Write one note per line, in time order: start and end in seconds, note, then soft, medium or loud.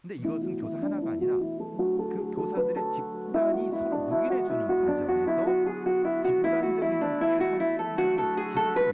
0.18 1.73 E3 medium
0.18 1.75 A3 medium
0.24 1.78 B2 medium
0.24 1.78 E3 medium
0.24 3.31 A3 medium
0.24 1.77 B3 medium
0.24 1.78 E4 medium
0.24 0.42 E4 loud
0.30 1.79 E4 medium
0.43 0.61 F#4 medium
0.63 0.80 E4 medium
0.82 1.00 D4 medium
1.02 1.19 E4 medium
1.21 1.38 F#4 medium
1.41 1.58 E4 medium
1.60 1.77 A4 medium
1.73 3.28 F#3 medium
1.73 3.30 A3 medium
1.79 3.32 D3 medium
1.79 3.32 F#3 medium
1.79 3.32 D4 medium
1.79 1.96 F#4 medium
1.79 6.40 F#4 medium
1.85 3.34 F#4 medium
1.99 2.16 A4 medium
2.18 2.35 G#4 medium
2.37 2.54 A4 medium
2.57 2.74 B4 medium
2.76 3.30 A4 medium
3.28 4.64 G#3 medium
3.28 4.66 B3 medium
3.34 4.87 E3 medium
3.34 4.87 G#3 medium
3.34 6.41 B3 medium
3.34 3.52 E4 loud
3.34 4.68 E4 medium
3.40 4.70 F#4 medium
3.54 3.71 F#4 medium
3.73 3.90 E4 medium
3.92 4.09 D4 medium
4.11 4.29 E4 medium
4.30 4.48 F#4 medium
4.50 4.67 E4 medium
4.66 4.87 G#3 soft
4.66 4.85 B3 soft
4.66 4.89 E4 soft
4.66 4.87 F#4 medium
4.72 4.90 F#4 medium
4.83 6.37 F#3 medium
4.83 6.39 B3 medium
4.88 6.42 D3 medium
4.88 6.42 F#3 medium
4.88 5.06 D4 medium
4.88 6.41 D4 medium
4.94 6.43 F#4 medium
5.08 5.26 F#4 medium
5.27 5.45 E4 medium
5.47 5.64 F#4 medium
5.66 5.84 G#4 medium
5.86 6.03 F#4 medium
6.05 6.22 E4 medium
6.24 6.42 F#4 medium
6.38 7.92 E3 medium
6.38 7.94 A3 medium
6.44 7.81 B2 medium
6.44 7.81 E3 medium
6.44 8.92 A3 medium
6.44 7.96 B3 medium
6.44 7.81 E4 medium
6.44 6.61 E4 loud
6.49 7.98 E4 medium
6.63 6.80 F#4 medium
6.82 6.99 E4 medium
7.01 7.19 D4 medium
7.21 7.38 E4 medium
7.40 7.58 F#4 medium
7.60 7.77 E4 medium
7.79 7.96 A4 medium
7.93 8.92 F#3 medium
7.93 8.92 A3 medium
7.98 8.92 D3 medium
7.98 8.92 F#3 medium
7.98 8.92 D4 medium
7.98 8.16 F#4 medium
7.98 8.92 F#4 medium
8.04 8.92 F#4 medium
8.18 8.35 A4 medium
8.37 8.55 G#4 medium
8.56 8.74 A4 medium
8.76 8.92 B4 medium